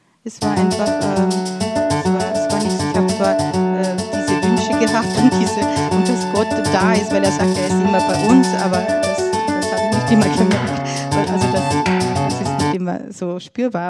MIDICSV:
0, 0, Header, 1, 4, 480
1, 0, Start_track
1, 0, Key_signature, 2, "major"
1, 0, Tempo, 594059
1, 339, Time_signature, 4, 2, 24, 8
1, 10315, End_track
2, 0, Start_track
2, 0, Title_t, "Synth texture"
2, 0, Program_c, 0, 99
2, 336, Note_on_c, 0, 81, 75
2, 10315, Note_off_c, 0, 81, 0
2, 10315, End_track
3, 0, Start_track
3, 0, Title_t, "Nylon-string guitar"
3, 0, Program_c, 1, 24
3, 338, Note_on_c, 1, 50, 64
3, 447, Note_off_c, 1, 50, 0
3, 457, Note_on_c, 1, 54, 65
3, 566, Note_off_c, 1, 54, 0
3, 578, Note_on_c, 1, 57, 89
3, 687, Note_off_c, 1, 57, 0
3, 701, Note_on_c, 1, 62, 56
3, 808, Note_off_c, 1, 62, 0
3, 821, Note_on_c, 1, 50, 61
3, 928, Note_off_c, 1, 50, 0
3, 938, Note_on_c, 1, 54, 60
3, 1287, Note_off_c, 1, 54, 0
3, 1298, Note_on_c, 1, 57, 71
3, 1407, Note_off_c, 1, 57, 0
3, 1419, Note_on_c, 1, 62, 66
3, 1527, Note_off_c, 1, 62, 0
3, 1538, Note_on_c, 1, 50, 82
3, 1607, Note_off_c, 1, 50, 0
3, 1656, Note_on_c, 1, 54, 65
3, 1766, Note_off_c, 1, 54, 0
3, 1776, Note_on_c, 1, 57, 87
3, 1846, Note_off_c, 1, 57, 0
3, 1897, Note_on_c, 1, 62, 58
3, 2006, Note_off_c, 1, 62, 0
3, 2015, Note_on_c, 1, 50, 58
3, 2125, Note_off_c, 1, 50, 0
3, 2138, Note_on_c, 1, 54, 58
3, 2247, Note_off_c, 1, 54, 0
3, 2257, Note_on_c, 1, 50, 64
3, 2366, Note_off_c, 1, 50, 0
3, 2378, Note_on_c, 1, 54, 64
3, 2487, Note_off_c, 1, 54, 0
3, 2497, Note_on_c, 1, 57, 84
3, 2606, Note_off_c, 1, 57, 0
3, 2616, Note_on_c, 1, 62, 60
3, 2726, Note_off_c, 1, 62, 0
3, 2736, Note_on_c, 1, 50, 66
3, 2846, Note_off_c, 1, 50, 0
3, 2857, Note_on_c, 1, 54, 65
3, 3206, Note_off_c, 1, 54, 0
3, 3216, Note_on_c, 1, 57, 67
3, 3326, Note_off_c, 1, 57, 0
3, 3336, Note_on_c, 1, 62, 67
3, 3446, Note_off_c, 1, 62, 0
3, 3455, Note_on_c, 1, 50, 86
3, 3526, Note_off_c, 1, 50, 0
3, 3576, Note_on_c, 1, 54, 66
3, 3686, Note_off_c, 1, 54, 0
3, 3697, Note_on_c, 1, 57, 85
3, 3766, Note_off_c, 1, 57, 0
3, 3818, Note_on_c, 1, 62, 67
3, 3927, Note_off_c, 1, 62, 0
3, 3938, Note_on_c, 1, 50, 59
3, 4047, Note_off_c, 1, 50, 0
3, 4059, Note_on_c, 1, 54, 57
3, 4167, Note_off_c, 1, 54, 0
3, 4178, Note_on_c, 1, 50, 69
3, 4287, Note_off_c, 1, 50, 0
3, 4297, Note_on_c, 1, 54, 68
3, 4406, Note_off_c, 1, 54, 0
3, 4414, Note_on_c, 1, 57, 87
3, 4525, Note_off_c, 1, 57, 0
3, 4536, Note_on_c, 1, 62, 62
3, 4646, Note_off_c, 1, 62, 0
3, 4656, Note_on_c, 1, 50, 69
3, 4766, Note_off_c, 1, 50, 0
3, 4777, Note_on_c, 1, 54, 67
3, 5126, Note_off_c, 1, 54, 0
3, 5139, Note_on_c, 1, 57, 73
3, 5248, Note_off_c, 1, 57, 0
3, 5260, Note_on_c, 1, 62, 66
3, 5368, Note_off_c, 1, 62, 0
3, 5377, Note_on_c, 1, 50, 85
3, 5447, Note_off_c, 1, 50, 0
3, 5498, Note_on_c, 1, 54, 69
3, 5607, Note_off_c, 1, 54, 0
3, 5621, Note_on_c, 1, 57, 87
3, 5688, Note_off_c, 1, 57, 0
3, 5742, Note_on_c, 1, 62, 65
3, 5849, Note_off_c, 1, 62, 0
3, 5861, Note_on_c, 1, 50, 62
3, 5968, Note_off_c, 1, 50, 0
3, 5981, Note_on_c, 1, 54, 65
3, 6088, Note_off_c, 1, 54, 0
3, 6101, Note_on_c, 1, 50, 72
3, 6208, Note_off_c, 1, 50, 0
3, 6220, Note_on_c, 1, 54, 65
3, 6328, Note_off_c, 1, 54, 0
3, 6338, Note_on_c, 1, 57, 83
3, 6447, Note_off_c, 1, 57, 0
3, 6455, Note_on_c, 1, 62, 57
3, 6565, Note_off_c, 1, 62, 0
3, 6577, Note_on_c, 1, 50, 63
3, 6686, Note_off_c, 1, 50, 0
3, 6699, Note_on_c, 1, 54, 65
3, 7047, Note_off_c, 1, 54, 0
3, 7057, Note_on_c, 1, 57, 74
3, 7166, Note_off_c, 1, 57, 0
3, 7176, Note_on_c, 1, 62, 67
3, 7286, Note_off_c, 1, 62, 0
3, 7296, Note_on_c, 1, 74, 68
3, 7406, Note_off_c, 1, 74, 0
3, 7416, Note_on_c, 1, 66, 65
3, 7526, Note_off_c, 1, 66, 0
3, 7537, Note_on_c, 1, 57, 68
3, 7646, Note_off_c, 1, 57, 0
3, 7659, Note_on_c, 1, 62, 61
3, 7767, Note_off_c, 1, 62, 0
3, 7777, Note_on_c, 1, 57, 61
3, 7886, Note_off_c, 1, 57, 0
3, 7898, Note_on_c, 1, 69, 59
3, 8007, Note_off_c, 1, 69, 0
3, 8018, Note_on_c, 1, 47, 73
3, 8127, Note_off_c, 1, 47, 0
3, 8140, Note_on_c, 1, 49, 61
3, 8248, Note_off_c, 1, 49, 0
3, 8257, Note_on_c, 1, 50, 86
3, 8366, Note_off_c, 1, 50, 0
3, 8381, Note_on_c, 1, 54, 62
3, 8488, Note_off_c, 1, 54, 0
3, 8502, Note_on_c, 1, 47, 64
3, 8609, Note_off_c, 1, 47, 0
3, 8624, Note_on_c, 1, 49, 61
3, 8970, Note_off_c, 1, 49, 0
3, 8980, Note_on_c, 1, 50, 76
3, 9088, Note_off_c, 1, 50, 0
3, 9101, Note_on_c, 1, 54, 69
3, 9209, Note_off_c, 1, 54, 0
3, 9219, Note_on_c, 1, 47, 87
3, 9288, Note_off_c, 1, 47, 0
3, 9339, Note_on_c, 1, 49, 68
3, 9447, Note_off_c, 1, 49, 0
3, 9459, Note_on_c, 1, 50, 89
3, 9528, Note_off_c, 1, 50, 0
3, 9580, Note_on_c, 1, 54, 68
3, 9688, Note_off_c, 1, 54, 0
3, 9700, Note_on_c, 1, 47, 63
3, 9808, Note_off_c, 1, 47, 0
3, 9820, Note_on_c, 1, 49, 83
3, 9928, Note_off_c, 1, 49, 0
3, 9942, Note_on_c, 1, 47, 72
3, 10049, Note_off_c, 1, 47, 0
3, 10060, Note_on_c, 1, 49, 66
3, 10168, Note_off_c, 1, 49, 0
3, 10181, Note_on_c, 1, 50, 87
3, 10288, Note_off_c, 1, 50, 0
3, 10315, End_track
4, 0, Start_track
4, 0, Title_t, "Drums"
4, 336, Note_on_c, 9, 82, 34
4, 417, Note_off_c, 9, 82, 0
4, 458, Note_on_c, 9, 82, 19
4, 539, Note_off_c, 9, 82, 0
4, 575, Note_on_c, 9, 82, 58
4, 655, Note_off_c, 9, 82, 0
4, 696, Note_on_c, 9, 82, 28
4, 777, Note_off_c, 9, 82, 0
4, 818, Note_on_c, 9, 82, 34
4, 899, Note_off_c, 9, 82, 0
4, 939, Note_on_c, 9, 82, 19
4, 1019, Note_off_c, 9, 82, 0
4, 1058, Note_on_c, 9, 82, 60
4, 1139, Note_off_c, 9, 82, 0
4, 1178, Note_on_c, 9, 82, 29
4, 1259, Note_off_c, 9, 82, 0
4, 1298, Note_on_c, 9, 82, 35
4, 1379, Note_off_c, 9, 82, 0
4, 1420, Note_on_c, 9, 82, 18
4, 1501, Note_off_c, 9, 82, 0
4, 1539, Note_on_c, 9, 82, 59
4, 1620, Note_off_c, 9, 82, 0
4, 1660, Note_on_c, 9, 82, 25
4, 1740, Note_off_c, 9, 82, 0
4, 1777, Note_on_c, 9, 82, 38
4, 1858, Note_off_c, 9, 82, 0
4, 1898, Note_on_c, 9, 82, 19
4, 1979, Note_off_c, 9, 82, 0
4, 2021, Note_on_c, 9, 82, 62
4, 2102, Note_off_c, 9, 82, 0
4, 2102, Note_on_c, 9, 82, 53
4, 2181, Note_off_c, 9, 82, 0
4, 2181, Note_on_c, 9, 82, 38
4, 2260, Note_off_c, 9, 82, 0
4, 2260, Note_on_c, 9, 82, 36
4, 2340, Note_off_c, 9, 82, 0
4, 2378, Note_on_c, 9, 82, 20
4, 2459, Note_off_c, 9, 82, 0
4, 2497, Note_on_c, 9, 82, 63
4, 2577, Note_off_c, 9, 82, 0
4, 2619, Note_on_c, 9, 82, 31
4, 2700, Note_off_c, 9, 82, 0
4, 2741, Note_on_c, 9, 82, 35
4, 2822, Note_off_c, 9, 82, 0
4, 2858, Note_on_c, 9, 82, 20
4, 2939, Note_off_c, 9, 82, 0
4, 3100, Note_on_c, 9, 82, 31
4, 3181, Note_off_c, 9, 82, 0
4, 3220, Note_on_c, 9, 82, 43
4, 3301, Note_off_c, 9, 82, 0
4, 3337, Note_on_c, 9, 82, 18
4, 3418, Note_off_c, 9, 82, 0
4, 3456, Note_on_c, 9, 82, 63
4, 3537, Note_off_c, 9, 82, 0
4, 3575, Note_on_c, 9, 82, 30
4, 3656, Note_off_c, 9, 82, 0
4, 3691, Note_on_c, 9, 82, 38
4, 3772, Note_off_c, 9, 82, 0
4, 3816, Note_on_c, 9, 82, 18
4, 3897, Note_off_c, 9, 82, 0
4, 3936, Note_on_c, 9, 82, 65
4, 4017, Note_off_c, 9, 82, 0
4, 4056, Note_on_c, 9, 82, 13
4, 4090, Note_off_c, 9, 82, 0
4, 4090, Note_on_c, 9, 82, 15
4, 4120, Note_off_c, 9, 82, 0
4, 4120, Note_on_c, 9, 82, 18
4, 4149, Note_off_c, 9, 82, 0
4, 4149, Note_on_c, 9, 82, 24
4, 4178, Note_off_c, 9, 82, 0
4, 4178, Note_on_c, 9, 82, 37
4, 4259, Note_off_c, 9, 82, 0
4, 4296, Note_on_c, 9, 82, 21
4, 4377, Note_off_c, 9, 82, 0
4, 4417, Note_on_c, 9, 82, 63
4, 4497, Note_off_c, 9, 82, 0
4, 4540, Note_on_c, 9, 82, 31
4, 4621, Note_off_c, 9, 82, 0
4, 4657, Note_on_c, 9, 82, 36
4, 4738, Note_off_c, 9, 82, 0
4, 4779, Note_on_c, 9, 82, 20
4, 4860, Note_off_c, 9, 82, 0
4, 4894, Note_on_c, 9, 82, 68
4, 4975, Note_off_c, 9, 82, 0
4, 5016, Note_on_c, 9, 82, 31
4, 5096, Note_off_c, 9, 82, 0
4, 5135, Note_on_c, 9, 82, 43
4, 5215, Note_off_c, 9, 82, 0
4, 5257, Note_on_c, 9, 82, 20
4, 5338, Note_off_c, 9, 82, 0
4, 5374, Note_on_c, 9, 82, 69
4, 5454, Note_off_c, 9, 82, 0
4, 5494, Note_on_c, 9, 82, 29
4, 5575, Note_off_c, 9, 82, 0
4, 5614, Note_on_c, 9, 82, 38
4, 5694, Note_off_c, 9, 82, 0
4, 5736, Note_on_c, 9, 82, 20
4, 5816, Note_off_c, 9, 82, 0
4, 5856, Note_on_c, 9, 82, 66
4, 5937, Note_off_c, 9, 82, 0
4, 5978, Note_on_c, 9, 82, 12
4, 6008, Note_off_c, 9, 82, 0
4, 6008, Note_on_c, 9, 82, 15
4, 6039, Note_off_c, 9, 82, 0
4, 6039, Note_on_c, 9, 82, 17
4, 6068, Note_off_c, 9, 82, 0
4, 6068, Note_on_c, 9, 82, 17
4, 6096, Note_off_c, 9, 82, 0
4, 6096, Note_on_c, 9, 82, 39
4, 6127, Note_off_c, 9, 82, 0
4, 6127, Note_on_c, 9, 82, 22
4, 6158, Note_off_c, 9, 82, 0
4, 6158, Note_on_c, 9, 82, 24
4, 6187, Note_off_c, 9, 82, 0
4, 6187, Note_on_c, 9, 82, 24
4, 6216, Note_off_c, 9, 82, 0
4, 6216, Note_on_c, 9, 82, 21
4, 6297, Note_off_c, 9, 82, 0
4, 6458, Note_on_c, 9, 82, 30
4, 6537, Note_off_c, 9, 82, 0
4, 6537, Note_on_c, 9, 82, 24
4, 6576, Note_off_c, 9, 82, 0
4, 6576, Note_on_c, 9, 82, 36
4, 6616, Note_off_c, 9, 82, 0
4, 6616, Note_on_c, 9, 82, 30
4, 6656, Note_off_c, 9, 82, 0
4, 6656, Note_on_c, 9, 82, 25
4, 6698, Note_off_c, 9, 82, 0
4, 6698, Note_on_c, 9, 82, 21
4, 6779, Note_off_c, 9, 82, 0
4, 6816, Note_on_c, 9, 82, 70
4, 6896, Note_off_c, 9, 82, 0
4, 6939, Note_on_c, 9, 82, 29
4, 7019, Note_off_c, 9, 82, 0
4, 7058, Note_on_c, 9, 82, 41
4, 7139, Note_off_c, 9, 82, 0
4, 7181, Note_on_c, 9, 82, 20
4, 7262, Note_off_c, 9, 82, 0
4, 7298, Note_on_c, 9, 82, 71
4, 7379, Note_off_c, 9, 82, 0
4, 7419, Note_on_c, 9, 82, 28
4, 7500, Note_off_c, 9, 82, 0
4, 7539, Note_on_c, 9, 82, 41
4, 7619, Note_off_c, 9, 82, 0
4, 7658, Note_on_c, 9, 82, 20
4, 7739, Note_off_c, 9, 82, 0
4, 7774, Note_on_c, 9, 82, 69
4, 7855, Note_off_c, 9, 82, 0
4, 7894, Note_on_c, 9, 82, 26
4, 7975, Note_off_c, 9, 82, 0
4, 8017, Note_on_c, 9, 82, 36
4, 8098, Note_off_c, 9, 82, 0
4, 8136, Note_on_c, 9, 82, 21
4, 8217, Note_off_c, 9, 82, 0
4, 8254, Note_on_c, 9, 82, 61
4, 8335, Note_off_c, 9, 82, 0
4, 8376, Note_on_c, 9, 82, 32
4, 8456, Note_off_c, 9, 82, 0
4, 8493, Note_on_c, 9, 26, 62
4, 8494, Note_on_c, 9, 82, 37
4, 8574, Note_off_c, 9, 26, 0
4, 8575, Note_off_c, 9, 82, 0
4, 8619, Note_on_c, 9, 82, 20
4, 8700, Note_off_c, 9, 82, 0
4, 8859, Note_on_c, 9, 82, 32
4, 8940, Note_off_c, 9, 82, 0
4, 8983, Note_on_c, 9, 82, 43
4, 9063, Note_off_c, 9, 82, 0
4, 9105, Note_on_c, 9, 82, 19
4, 9186, Note_off_c, 9, 82, 0
4, 9223, Note_on_c, 9, 82, 62
4, 9303, Note_off_c, 9, 82, 0
4, 9343, Note_on_c, 9, 82, 29
4, 9423, Note_off_c, 9, 82, 0
4, 9461, Note_on_c, 9, 82, 39
4, 9542, Note_off_c, 9, 82, 0
4, 9582, Note_on_c, 9, 26, 70
4, 9582, Note_on_c, 9, 82, 20
4, 9663, Note_off_c, 9, 26, 0
4, 9663, Note_off_c, 9, 82, 0
4, 9700, Note_on_c, 9, 82, 66
4, 9781, Note_off_c, 9, 82, 0
4, 9822, Note_on_c, 9, 82, 30
4, 9903, Note_off_c, 9, 82, 0
4, 9939, Note_on_c, 9, 82, 35
4, 10020, Note_off_c, 9, 82, 0
4, 10062, Note_on_c, 9, 82, 20
4, 10143, Note_off_c, 9, 82, 0
4, 10178, Note_on_c, 9, 82, 60
4, 10259, Note_off_c, 9, 82, 0
4, 10315, End_track
0, 0, End_of_file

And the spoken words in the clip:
es war einfach, ähm, es war, es war nichts. Ich habe zwar äh, diese Wünsche gehabt und diese und dass Gott da ist, weil er sagt, er ist immer bei uns, aber das, das habe ich nicht immer gemerkt. Also das, ja, das ist nicht immer so spürbar.